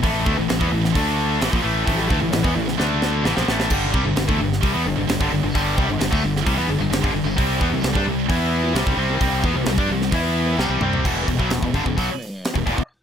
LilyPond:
<<
  \new Staff \with { instrumentName = "Distorted electric guitar" } { \clef bass \time 4/4 \key e \minor \tempo 4 = 131 <a, e a>8 <d a>16 <a, e>16 <a, e>16 <e b>16 <a, e>8 <d a d'>4 <a, e>16 <ais, f>16 <a, e a>8 | <a, e a>8 <d a>16 <a, e>16 <a, e>16 <e b>16 <a, e>8 <d a d'>4 <a, e>16 <ais, f>16 <a, e a>8 | <g, d g>8 <c g>16 <g, d>16 <g, d>16 <d a>16 <g, d>8 <c g>16 <e b>16 <g, d>16 <g, d>16 <g, d>16 <g, d>16 <g, d>16 <g, d>16 | <g, d g>8 <c g>16 <g, d>16 <g, d>16 <d a>16 <g, d>8 <c g>16 <e b>16 <g, d>16 <g, d>16 <g, d>16 <g, d>16 <g, d>16 <g, d>16 |
<c g c'>8 <e b>16 <c g>16 <c g>16 <g d'>16 <c g>8 <e b e'>4 <c g>16 <c g>16 <c g c'>8 | <c g c'>8 <e b>16 <c g>16 <c g>16 <g d'>16 <c g>8 <e b e'>4 <c g>16 <c g>16 <c g c'>8 | <e, b, e>8 <e, b,>16 <b, fis>16 <e, b,>16 <e, b,>16 <g, d>16 <e, b,>16 <b, fis>16 r4 <e, b,>16 <e, b,>16 <e, b,>16 | }
  \new Staff \with { instrumentName = "Distorted electric guitar" } { \clef bass \time 4/4 \key e \minor <a, e a>8 <d a>16 <a, e>16 <a, e>16 <e b>16 <a, e>8 <d a d'>4 <a, e>16 <ais, f>16 <a, e a>8 | <a, e a>8 <d a>16 <a, e>16 <a, e>16 <e b>16 <a, e>8 <d a d'>4 <a, e>16 <ais, f>16 <a, e a>8 | <g, d g>8 <c g>16 <g, d>16 <g, d>16 <d a>16 <g, d>8 <c g>16 <e b>16 <g, d>16 <g, d>16 <g, d>16 <g, d>16 <g, d>16 <g, d>16 | <g, d g>8 <c g>16 <g, d>16 <g, d>16 <d a>16 <g, d>8 <c g>16 <e b>16 <g, d>16 <g, d>16 <g, d>16 <g, d>16 <g, d>16 <g, d>16 |
<c g c'>8 <e b>16 <c g>16 <c g>16 <g d'>16 <c g>8 <e b e'>4 <c g>16 <c g>16 <c g c'>8 | <c g c'>8 <e b>16 <c g>16 <c g>16 <g d'>16 <c g>8 <e b e'>4 <c g>16 <c g>16 <c g c'>8 | <e, b, e>8 <e, b,>16 <b, fis>16 <e, b,>16 <e, b,>16 <g, d>16 <e, b,>16 <b, fis>16 r4 <e, b,>16 <e, b,>16 <e, b,>16 | }
  \new Staff \with { instrumentName = "Fingered electric bass" } { \clef bass \time 4/4 \key e \minor a,,8 d,16 a,,16 a,,16 e,16 a,,8 d,4 a,,16 ais,,16 a,,8 | a,,8 d,16 a,,16 a,,16 e,16 a,,8 d,4 a,,16 ais,,16 a,,8 | g,,8 c,16 g,,16 g,,16 d,16 g,,8 c,16 e,16 g,,16 g,,16 g,,16 g,,16 g,,16 g,,16 | g,,8 c,16 g,,16 g,,16 d,16 g,,8 c,16 e,16 g,,16 g,,16 g,,16 g,,16 g,,16 g,,16 |
c,8 e,16 c,16 c,16 g,16 c,8 e,4 c,16 c,16 c,8 | c,8 e,16 c,16 c,16 g,16 c,8 e,4 c,16 c,16 c,8 | e,,8 e,,16 b,,16 e,,16 e,,16 g,,16 e,,16 b,,16 r4 e,,16 e,,16 e,,16 | }
  \new DrumStaff \with { instrumentName = "Drums" } \drummode { \time 4/4 <hho bd>8 bd8 <hho sn>16 bd8 sn16 <hho bd>4 <hho sn>16 bd8. | <hho bd>8 bd8 <hho sn>16 bd8 sn16 sn8 sn8 sn16 sn16 sn16 sn16 | <cymc bd>8 bd8 <hho sn>16 bd8 sn16 <hho bd>4 <hho sn>16 bd8. | <hho bd>8 bd8 <hho sn>16 bd8 sn16 <hho bd>4 <hho sn>16 bd8. |
<hho bd>8 bd8 <hho sn>16 bd8. <hho bd>4 <hho sn>16 bd8. | <hho bd>8 bd8 <hho sn>16 bd8 sn16 <hho bd>4 sn8 toml16 tomfh16 | <cymc bd>8 <hho bd>16 bd16 <hho sn>16 bd16 <hho bd>16 bd16 <hho bd>8 hho8 <hho sn>16 bd16 <hho bd>16 bd16 | }
>>